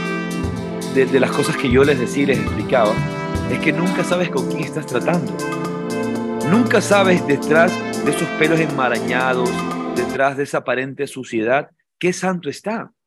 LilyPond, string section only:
\new Staff \with { instrumentName = "String section" } { \time 4/4 \key f \major \tempo 4 = 118 << { <e' a'>1 | b1 | <a' c''>1~ | <a' c''>2.~ <a' c''>8 <a' e''>8~ |
<a' e''>1 | } \\ { <f g'>1 | <e d'>1 | <d f>2.~ <d f>8 <bes, d'>8~ | <bes, d'>2.~ <bes, d'>8 <f g'>8~ |
<f g'>1 | } >> }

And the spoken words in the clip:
de, de las cosas que yo les decía y les explicaba es que nunca sabes con quién estás tratando. Nunca sabes detrás de esos pelos enmarañados, detrás de esa aparente suciedad, qué santo está.